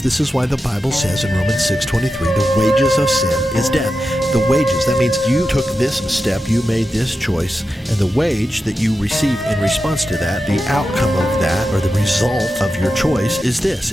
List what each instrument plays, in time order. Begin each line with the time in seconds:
0.91 koto D3, shakuhachi D5
2.13 shakuhachi C#5
2.32 shakuhachi C5
3.55 koto C3, shakuhachi C5
9.11 koto D#3, shakuhachi D#5
10.08 shakuhachi D5
10.49 koto C3, shakuhachi G#4
10.73 koto G3
10.97 koto C4, shakuhachi C5
11.20 koto D4
11.43 koto G4
11.96 shakuhachi D5
12.82 koto C3, shakuhachi C5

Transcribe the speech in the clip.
This is why the Bible says in Romans 6:23, the wages of sin is death. The wages, that means you took this step, you made this choice, and the wage that you receive in response to that, the outcome of that or the result of your choice is this.